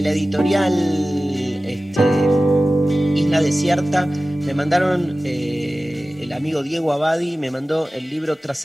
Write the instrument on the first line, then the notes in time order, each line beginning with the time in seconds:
nylon-string guitar
Already playing: G2 D4
0.38 D4 F#4
1.97 G2 D3 B3 D4 G4 B4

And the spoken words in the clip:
la editorial este, Isla Desierta, me mandaron eh, el amigo Diego Abadi, me mandó el libro Tras